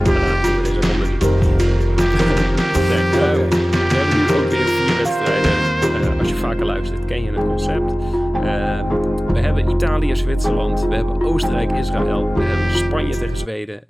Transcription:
0.00 1.18 F1 medium
0.05 1.16 D#3 medium
0.05 1.17 G3 medium
0.05 1.17 C4 medium
0.05 0.42 F4 medium
0.05 0.60 G4 loud
0.05 1.18 G4 medium
0.05 kick loud
0.05 ride medium
0.05 shaker soft
0.27 shaker soft
0.44 0.64 F4 loud
0.44 ride medium
0.44 shaker medium
0.65 ride soft
0.65 shaker soft
0.82 snare loud
0.82 ride medium
0.82 shaker medium
1.05 shaker soft
1.21 2.54 F1 medium
1.21 1.94 D#3 medium
1.21 1.94 G3 medium
1.21 1.94 C4 medium
1.21 1.41 G4 medium
1.21 1.94 A#4 medium
1.21 ride medium
1.21 shaker loud
1.42 kick medium
1.42 shaker soft
1.59 1.96 F4 medium
1.59 ride medium
1.59 shaker soft
1.80 shaker soft
1.98 2.18 F4 loud
1.98 2.52 G4 medium
1.98 snare loud
1.98 ride medium
1.98 shaker medium
2.18 2.71 D#3 medium
2.18 2.71 G3 medium
2.18 2.71 C4 medium
2.18 2.71 A#4 loud
2.18 snare loud
2.18 ride medium
2.18 shaker soft
2.37 snare loud
2.37 ride medium
2.37 shaker soft
2.57 2.92 G4 medium
2.57 snare loud
2.57 ride medium
2.57 shaker soft
2.74 5.03 F2 medium
2.74 3.09 D#3 medium
2.74 3.09 G3 medium
2.74 3.09 C4 medium
2.74 2.95 G4 medium
2.74 3.09 G4 loud
2.74 ride medium
2.74 shaker loud
2.96 3.31 G4 medium
2.96 shaker soft
3.12 4.24 D#3 medium
3.12 4.24 G3 medium
3.12 4.25 C4 medium
3.12 3.50 F4 medium
3.12 4.25 G4 medium
3.12 ride medium
3.12 shaker soft
3.34 shaker soft
3.52 3.72 F4 loud
3.52 snare loud
3.52 ride medium
3.52 shaker medium
3.72 4.42 G4 loud
3.72 snare loud
3.72 ride medium
3.72 shaker soft
3.90 snare loud
3.90 ride medium
3.90 shaker medium
4.11 snare loud
4.11 ride medium
4.11 shaker soft
4.28 5.01 D#3 medium
4.28 5.01 G3 medium
4.28 5.02 C4 medium
4.28 4.48 G4 medium
4.28 5.02 A#4 medium
4.28 snare loud
4.28 ride medium
4.28 shaker medium
4.51 5.01 A#4 loud
4.51 shaker soft
4.67 4.86 F4 medium
4.67 ride medium
4.67 shaker medium
4.88 snare loud
4.88 ride medium
4.88 shaker soft
5.05 6.08 C5 loud
5.05 5.24 F5 medium
5.05 shaker medium
5.26 5.78 D#3 medium
5.26 5.78 G3 medium
5.26 5.78 C4 medium
5.26 5.79 A#4 loud
5.26 ride medium
5.26 shaker soft
5.44 6.18 D#2 medium
5.44 snare loud
5.44 ride medium
5.44 shaker soft
5.64 shaker soft
5.82 6.16 D#3 medium
5.82 6.17 G3 medium
5.82 6.17 C4 medium
5.82 6.02 F4 medium
5.82 6.17 G4 loud
5.82 ride medium
5.82 shaker medium
6.03 kick medium
6.03 shaker soft
6.20 9.25 F1 medium
6.20 7.32 D#3 medium
6.20 7.32 G#3 medium
6.20 7.33 C4 medium
6.20 13.46 D#4 medium
6.20 6.58 F4 medium
6.20 7.33 F4 medium
6.59 6.79 F4 medium
7.36 8.09 D#3 medium
7.36 8.09 G#3 medium
7.36 8.09 C4 medium
7.36 7.56 G#4 medium
7.36 8.10 G5 medium
7.75 8.12 F4 medium
8.14 8.33 F4 medium
8.33 8.86 D#3 medium
8.33 8.86 G#3 medium
8.33 8.86 C4 medium
8.33 8.86 G5 medium
8.90 9.24 D#3 medium
8.90 9.24 G#3 medium
8.90 9.25 C4 medium
8.90 9.25 F4 medium
8.90 9.10 G#4 medium
9.28 12.33 F1 medium
9.28 10.39 D#3 medium
9.28 10.40 G#3 medium
9.28 10.40 C4 medium
9.28 9.66 F4 medium
9.28 10.41 F4 medium
9.67 9.87 F4 medium
10.44 11.17 D#3 medium
10.44 11.17 G#3 medium
10.44 11.17 C4 medium
10.44 10.64 G#4 medium
10.44 11.17 G5 medium
10.83 11.19 F4 medium
11.21 11.41 F4 medium
11.42 11.94 D#3 medium
11.42 11.94 G#3 medium
11.42 11.94 C4 medium
11.42 11.94 G5 medium
11.97 12.32 D#3 medium
11.97 12.32 G#3 medium
11.97 12.32 C4 medium
11.97 12.33 F4 medium
11.97 12.18 G#4 medium
12.35 13.46 F1 medium
12.35 13.46 D#3 medium
12.35 13.46 G3 medium
12.35 13.46 C4 medium
12.35 12.73 F4 medium
12.35 12.90 G4 medium
12.35 13.46 G4 medium
12.75 12.95 F4 medium
13.13 shaker medium

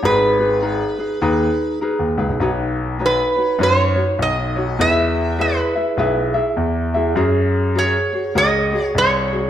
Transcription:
0.03 0.80 G#1 medium
0.03 0.40 D#4 medium
0.03 0.39 G#4 medium
0.03 0.39 A#4 medium
0.03 0.38 B4 medium
0.03 1.79 B4 medium
0.39 0.61 D#4 soft
0.39 0.62 G#4 medium
0.39 0.61 B4 medium
0.61 1.00 D#4 medium
0.61 0.98 G#4 medium
0.61 0.98 A#4 medium
0.61 0.97 B4 medium
0.98 1.21 D#4 soft
0.98 1.21 G#4 soft
0.98 1.21 B4 soft
1.22 1.46 D#2 medium
1.22 1.81 D#4 medium
1.22 1.81 G#4 loud
1.22 1.81 B4 loud
1.81 2.19 D#4 medium
1.81 2.18 G#4 medium
1.81 2.18 A#4 medium
1.81 2.17 B4 medium
1.99 2.16 D#2 medium
2.17 2.28 C#2 medium
2.17 2.40 D#4 soft
2.17 2.41 G#4 soft
2.17 2.40 B4 soft
2.29 2.38 B1 medium
2.40 3.17 B1 medium
2.40 2.99 D#4 medium
2.40 3.00 F#4 medium
2.40 2.99 B4 medium
2.40 3.00 C#5 medium
2.99 3.37 D#4 medium
2.99 3.36 F#4 medium
2.99 3.37 B4 medium
2.99 3.35 C#5 medium
3.06 3.59 B4 medium
3.36 3.59 D#4 soft
3.36 3.59 F#4 soft
3.36 3.59 C#5 soft
3.59 3.98 F#2 medium
3.59 3.97 D#4 medium
3.59 3.96 F#4 medium
3.59 3.97 B4 medium
3.59 3.95 C#5 medium
3.63 4.22 C#5 medium
3.96 4.57 D#4 soft
3.96 4.56 F#4 soft
3.96 4.55 C#5 medium
4.19 4.79 B1 medium
4.19 4.81 D#5 medium
4.56 4.79 D#4 soft
4.56 4.80 F#4 soft
4.56 4.79 C#5 soft
4.79 5.56 E2 medium
4.79 5.38 E4 medium
4.79 5.39 G#4 medium
4.79 5.37 B4 medium
4.79 5.39 E5 medium
4.79 5.41 E5 loud
5.38 5.76 E4 medium
5.38 5.75 G#4 medium
5.38 5.75 B4 medium
5.38 6.32 B4 medium
5.38 5.74 E5 medium
5.75 5.97 E4 soft
5.75 5.98 G#4 soft
5.75 5.98 E5 soft
5.97 6.36 B1 medium
5.97 6.35 E4 medium
5.97 6.34 G#4 medium
5.97 6.35 B4 medium
5.97 6.33 E5 medium
6.34 6.95 E4 medium
6.34 6.95 G#4 medium
6.34 6.93 E5 medium
6.57 7.17 E2 medium
6.94 7.17 E4 soft
6.94 7.16 G#4 medium
6.94 7.17 E5 medium
7.16 7.93 F#2 medium
7.16 7.75 F#4 medium
7.16 7.75 G#4 loud
7.16 7.75 A#4 medium
7.16 7.76 C#5 medium
7.75 8.13 F#4 medium
7.75 8.13 G#4 medium
7.75 8.12 A#4 medium
7.75 8.11 C#5 medium
7.75 8.37 C#5 medium
8.13 8.34 F#4 soft
8.13 8.35 G#4 soft
8.13 8.35 C#5 medium
8.35 8.74 C#2 medium
8.35 8.72 F#4 medium
8.35 8.72 G#4 medium
8.35 8.71 A#4 medium
8.35 8.71 C#5 medium
8.35 8.85 D#5 loud
8.72 9.33 F#4 soft
8.72 9.31 G#4 soft
8.72 9.30 C#5 soft
8.85 8.98 C#5 loud
8.95 9.50 C2 medium
8.95 9.50 C#5 medium
9.32 9.50 F#4 soft
9.32 9.50 G#4 soft
9.32 9.50 C#5 soft

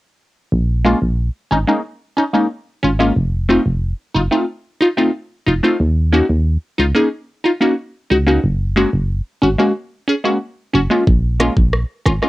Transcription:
0.52 0.95 A#1 loud
0.85 0.98 G#3 medium
0.85 0.98 A#3 medium
0.85 0.99 C#4 medium
0.85 0.99 F4 medium
1.02 1.30 A#1 medium
1.51 1.65 G#1 medium
1.51 1.58 C#4 medium
1.51 1.58 D#4 loud
1.67 1.81 G#3 medium
1.67 1.81 A#3 medium
1.67 1.81 C#4 medium
1.67 1.81 D#4 medium
2.17 2.24 C#4 medium
2.17 2.24 D#4 medium
2.33 2.47 G#3 medium
2.33 2.47 A#3 medium
2.33 2.47 C#4 medium
2.33 2.47 D#4 medium
2.83 3.11 G#1 medium
2.83 2.90 C#4 medium
2.83 2.90 F4 medium
2.99 3.13 G#3 medium
2.99 3.13 A#3 medium
2.99 3.13 C#4 medium
2.99 3.13 F4 medium
3.16 3.58 F1 loud
3.49 3.62 A3 medium
3.49 3.62 C4 medium
3.49 3.63 D#4 medium
3.49 3.63 F4 medium
3.66 3.94 F1 loud
4.15 4.29 F#1 medium
4.15 4.21 D#4 medium
4.15 4.22 F4 loud
4.31 4.45 A3 medium
4.31 4.45 C4 medium
4.31 4.45 D#4 medium
4.31 4.45 F4 medium
4.81 4.87 D#4 medium
4.81 4.88 F4 medium
4.97 5.10 A3 medium
4.97 5.11 C4 medium
4.97 5.11 D#4 medium
4.97 5.11 F4 medium
5.46 5.61 F1 medium
5.46 5.53 D#4 medium
5.46 5.54 F4 medium
5.63 5.76 A3 medium
5.63 5.77 C4 medium
5.63 5.77 D#4 medium
5.63 5.77 F4 medium
5.80 6.22 D#2 loud
6.12 6.26 A#3 medium
6.12 6.26 C#4 medium
6.12 6.26 D#4 medium
6.12 6.26 F#4 medium
6.29 6.58 D#2 loud
6.78 6.93 C#2 medium
6.78 6.85 D#4 medium
6.78 6.86 F4 loud
6.95 7.08 A#3 medium
6.95 7.08 C#4 medium
6.95 7.09 D#4 medium
6.95 7.09 G#4 medium
7.44 7.51 D#4 medium
7.44 7.52 F4 medium
7.61 7.74 A#3 medium
7.61 7.74 C#4 medium
7.61 7.75 D#4 medium
7.61 7.75 F#4 medium
8.10 8.39 C#2 medium
8.10 8.17 D#4 medium
8.10 8.18 F#4 loud
8.27 8.40 A#3 medium
8.27 8.40 C#4 medium
8.27 8.41 D#4 medium
8.27 8.41 F#4 medium
8.44 8.86 F#1 loud
8.76 8.89 G#3 medium
8.76 8.90 A#3 medium
8.76 8.90 C#4 medium
8.76 8.90 F#4 medium
8.93 9.21 F#1 loud
9.42 9.57 G#1 medium
9.42 9.49 C#4 medium
9.42 9.49 F#4 medium
9.58 9.72 G#3 medium
9.58 9.72 A#3 medium
9.58 9.72 C#4 medium
9.58 9.73 F#4 medium
10.08 10.15 C#4 medium
10.08 10.15 G#4 loud
10.24 10.38 G#3 medium
10.24 10.38 A#3 medium
10.24 10.38 C#4 medium
10.24 10.38 F#4 medium
10.74 10.89 F#1 medium
10.74 10.81 C#4 medium
10.74 10.81 F#4 medium
10.90 11.04 G#3 medium
10.90 11.04 A#3 medium
10.90 11.04 C#4 medium
10.90 11.04 F4 medium
11.07 11.50 A#1 loud
11.07 kick loud
11.40 11.53 G#3 medium
11.40 11.53 A#3 medium
11.40 11.54 C#4 medium
11.40 11.54 F4 loud
11.40 cross-stick medium
11.40 closed hi-hat medium
11.57 11.85 A#1 medium
11.57 kick medium
11.73 cross-stick medium
12.06 12.20 G#1 medium
12.06 12.13 C#4 medium
12.06 12.13 F4 loud
12.06 kick medium
12.06 cross-stick medium
12.06 closed hi-hat medium
12.22 12.28 G#3 medium
12.22 12.28 A#3 medium
12.22 12.28 C#4 medium
12.22 12.28 F4 medium
12.22 cross-stick medium

